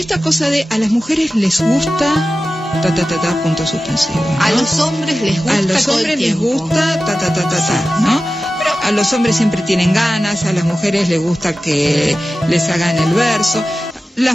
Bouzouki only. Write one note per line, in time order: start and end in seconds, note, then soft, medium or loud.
0.00 0.97 E4 medium
1.60 1.86 E4 loud
1.87 2.16 F#4 loud
2.16 2.42 G4 loud
2.45 2.73 F#4 medium
2.75 3.02 E4 medium
3.03 3.22 F#4 medium
3.24 3.30 F#4 medium
3.31 3.83 E4 medium
3.89 4.17 D4 medium
4.17 4.45 C#4 medium
4.45 4.72 D4 medium
4.73 5.32 E4 medium
6.71 7.00 E4 medium
7.01 7.07 F#4 loud
7.09 7.13 F#4 medium
7.14 7.21 F#4 medium
7.22 7.29 F#4 medium
7.30 7.35 F#4 medium
7.37 7.43 F#4 medium
7.44 7.51 F#4 medium
7.57 7.83 G4 loud
7.86 8.15 F#4 loud
8.15 8.43 E4 medium
8.43 9.00 F#4 loud
9.01 9.28 G4 medium
9.29 11.23 E4 medium
11.85 12.14 B3 medium
12.13 12.34 D4 medium
12.35 12.41 F#4 medium
12.42 12.98 E4 medium
12.98 13.05 F#4 loud
13.06 13.12 G4 medium
13.13 13.54 F#4 medium
13.54 13.91 E4 medium